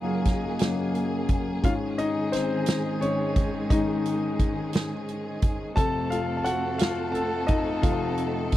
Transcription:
Already playing: F#2 C#3 F#3 A#3 C#4 D#4 F4 F#4 G#4 C#5 D#5 F5 F#5
0.25 kick, snare, closed hi-hat
0.59 F#2 C#3 A#3, snare, closed hi-hat
0.95 closed hi-hat
1.29 kick, closed hi-hat
1.63 G#2 D#3 G#3 C#4 F4 F5, kick, closed hi-hat
1.98 D#4 D#5, closed hi-hat
2.32 C4 C5, snare, closed hi-hat
2.66 snare, closed hi-hat
3.01 G#2 D#3 C#4 C#5, closed hi-hat
3.36 kick, closed hi-hat
3.70 G#2 D#3 C#4 D#4 D#5, kick, closed hi-hat
4.06 closed hi-hat
4.39 kick, closed hi-hat
4.73 snare, closed hi-hat
5.09 closed hi-hat
5.42 kick, closed hi-hat
5.76 F2 C3 A3 C4 A4 A5, kick, closed hi-hat
6.10 F4 F5, closed hi-hat
6.37 A5
6.44 F#4 F#5, closed hi-hat
6.78 F4 F5, snare, closed hi-hat
7.12 A4 A5, closed hi-hat
7.47 D#4 D#5, kick, closed hi-hat
7.82 F2 C3 A3 F4 F5, kick, closed hi-hat
8.18 closed hi-hat
8.52 kick, closed hi-hat

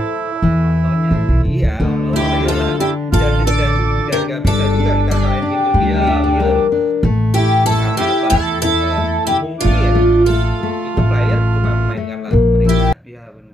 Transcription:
Already playing: E4 A4 C5
0.42 E2 E3
1.11 A1 E4 A4 C5
1.29 B1
1.45 C2
1.62 D2
1.80 D2 D3
2.13 A3 E4 G4
2.45 F4 A4
2.79 D4 E4 G4
3.12 A1 F4 A4
3.45 D4 A4 D5
3.79 F4
4.12 D4 G4 A#4
4.45 G1 G3 D4 A4
4.79 D4
5.10 G3 D4 G4
5.42 D4
5.74 D2 G3
6.07 D4 E5
6.24 D5
6.40 G3 A#4
6.72 D4
7.03 A1 A3
7.34 E4 G4
7.64 A3 E4 A4
7.97 E4 G4
8.28 E2 A3 E4 A4
8.60 E4 A4
8.64 E4
8.97 A3
9.24 E4 G4
9.31 E4
9.58 D4 F4
9.64 A1 A3
9.95 A3
10.24 F4 A4
10.29 A3
10.63 A3
10.97 A1 A3
11.29 A3
11.64 A3
11.97 A3
12.31 A#1 A#3
12.65 F3 E4
12.69 G4

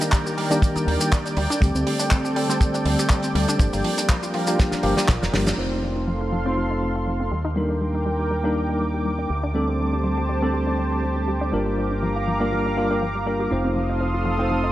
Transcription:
Already playing: D#3 G3 A#3 D4 G4 A#4 D5 G5
0.01 D#4, closed hi-hat, shaker
0.12 G3, kick, clap, closed hi-hat, shaker
0.26 G4, shaker
0.38 G3, open hi-hat
0.50 D#3 G3 A#3 D4 G4, closed hi-hat, shaker
0.62 G3, kick, closed hi-hat, shaker
0.76 D#4, muted fingered electric bass stroke, closed hi-hat, shaker
0.87 D#2 G3, open hi-hat
1.01 G4, closed hi-hat, shaker
1.12 G3, kick, clap, closed hi-hat, shaker
1.25 D4, closed hi-hat, shaker
1.37 D2 G3 C4 A4, open hi-hat
1.50 D4, closed hi-hat, shaker
1.60 D2 D3 G3 A3 C4 G4, kick, closed hi-hat, shaker
1.75 D2 C4, shaker
1.87 G3, open hi-hat
1.99 D4, closed hi-hat, shaker
2.11 G3, kick, clap, closed hi-hat, shaker
2.25 G4, shaker
2.36 G3, open hi-hat
2.48 D3 G3 A3 C4 G4, closed hi-hat, shaker
2.61 G3, kick, closed hi-hat, shaker
2.74 D4, closed hi-hat, shaker
2.85 D2 G3, open hi-hat
2.99 G4, closed hi-hat, shaker
3.09 G3, kick, clap, closed hi-hat, shaker
3.23 C4, closed hi-hat, shaker
3.35 D2 G3, open hi-hat
3.48 D4, closed hi-hat, shaker
3.58 G1 F3 G3 A#3 D4 F4 G4 A#4, kick, closed hi-hat, shaker
3.73 G1 A#3, open hi-hat, shaker
3.84 F3, open hi-hat
3.98 D4, closed hi-hat, shaker
4.09 F3, kick, clap, closed hi-hat, shaker
4.23 F4, closed hi-hat, shaker
4.34 F3, open hi-hat
4.47 F3 G3 A#3 D4 G4, closed hi-hat, shaker
4.59 F3, kick, snare, closed hi-hat, shaker
4.72 D4, muted fingered electric bass stroke, snare, closed hi-hat, shaker
4.83 G1 F3 G3 A#3 D4 F4 G4, open hi-hat
4.96 F3 G3 A#3 D4 F4 G4, snare, closed hi-hat, shaker
5.08 A#1 F3, kick, snare, clap, closed hi-hat, shaker
5.22 F1 F4, snare, closed hi-hat, shaker
5.33 G1 F3 G3 A#3 D4 G4, snare, open hi-hat
5.46 D4, snare, closed hi-hat, shaker
5.57 F1 F3 A3 C4 D#4 F4 A4 C5 F5 C6
5.71 C4
5.83 F3
5.96 D#4
6.07 F3
6.21 F4
6.32 F3
6.45 A3 C4 D#4 F4 C5
6.57 F3
6.71 D#4
6.82 F3
6.95 F4
7.07 F3
7.20 C4
7.31 D#2 G3 A#4 G5 D6
7.45 D#4
7.55 G3 A#3 D4 D#4 A#4
7.70 D4
7.81 G3
7.95 D#4
8.06 G3
8.20 G4
8.31 G3
8.43 G3 A#3 D4 D#4 A#4
8.56 G3
8.69 D#4
8.81 G3
8.94 G4
9.05 G3
9.19 D4
9.30 D2 G3 G4 C5 A5
9.44 D4
9.53 G3 A3 C4 D4 A4
9.68 C4
9.80 G3
9.93 D4
10.04 G3
10.18 G4
10.29 G3
10.41 G3 A3 C4 D4 A4
10.54 G3
10.67 D4
10.79 G3
10.92 G4
11.03 G3
11.16 C4
11.28 G3
11.41 D4
11.52 G1 F3 G3 A#3 D4 F4 A#4 F5 A#5 D6
11.66 A#3
11.78 F3
11.91 D4
12.03 F3
12.16 F4
12.28 F3
12.40 G3 A#3 D4 F4 A#4
12.52 F3
12.66 D4
12.77 G3 A#3 D4 F4 A#4
12.90 G3 A#3 D4 F4 A#4
13.02 F3
13.15 G3
13.26 G3 A#3 D4 F4 A#4
13.40 G4
13.50 F1 F3 A3 C4 D#4 F4 A4 C5 F5 C6 D#6
13.64 C4
13.76 F3
13.89 D#4
14.01 F3
14.14 F4
14.26 F3
14.38 A3 C4 D#4 F4 C5
14.50 F3
14.64 D#4

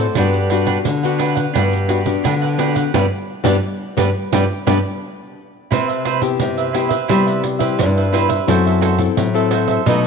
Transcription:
Already playing: A2 D5
0.00 A4 C5
0.15 G2 G3 B3 D4 F#4 G4 B4 F#5, pandeiro
0.34 pandeiro
0.49 B3 D4 F#4 G4 B4 F#5, pandeiro
0.66 D4 G4 B4 F#5, pandeiro
0.85 D3, pandeiro
1.03 B3 D4 F#4 G4 B4 F#5, pandeiro
1.18 D4 G4 B4 F#5, pandeiro
1.35 G4 B4 F#5, pandeiro
1.53 G2 G3 B3 D4 F#4 G4 B4 F#5, pandeiro
1.73 pandeiro
1.88 B3 D4 F#4 G4 B4 F#5, pandeiro
2.06 B3 D4 F#4, pandeiro
2.24 D3 D4 G4 B4 F#5, pandeiro
2.42 G4 B4 F#5, pandeiro
2.58 B3 D4 F#4 G4 B4 F#5, pandeiro
2.75 G4 B4 F#5, pandeiro
2.94 G2 G3 B3 D4 G4 B4 D5, pandeiro
3.44 G2 G3 B3 D4 G4 B4 D5, pandeiro
3.97 G2 G3 B3 D4 G4 B4 D5, pandeiro
4.33 G2 G3 B3 D4 G4 B4 D5, pandeiro
4.67 G2 G3 B3 D4 G4 B4 D5, pandeiro
5.71 C3 E4 B4 C5 E5, pandeiro
5.88 B4 C5 E5, pandeiro
6.05 E4 B4 C5 E5, pandeiro
6.21 B3 E4 G4, muted cavaquinho stroke, pandeiro
6.39 G2 C3, pandeiro
6.57 B4 C5 E5, pandeiro
6.73 B3 E4 G4 B4 C5 E5, pandeiro
6.89 B4 C5 E5, pandeiro
7.08 C3 G3 B3 E4 G4 B4 C5 E5, pandeiro
7.26 B4 C5 E5, pandeiro
7.42 muted cavaquinho stroke, pandeiro
7.59 E4 G4 B4 C5 E5, pandeiro
7.79 G2, pandeiro
7.96 B4 C5 E5, pandeiro
8.12 B3 E4 G4 B4 C5 E5, pandeiro
8.29 B4 C5 E5, pandeiro
8.47 F#2 F#3 C4 E4 F#4 A4 C5 E5, pandeiro
8.66 A4 C5 E5, pandeiro
8.81 F#4 A4 C5 E5, pandeiro
8.98 C4 E4 A4, muted cavaquinho stroke, pandeiro
9.17 A2 F#3, pandeiro
9.34 C4 E4 A4 C5 E5, pandeiro
9.51 F#4 A4 C5 E5, pandeiro
9.68 A4 C5 E5, pandeiro
9.86 B2 F#3 A3 D#4 A4 B4 D#5, pandeiro

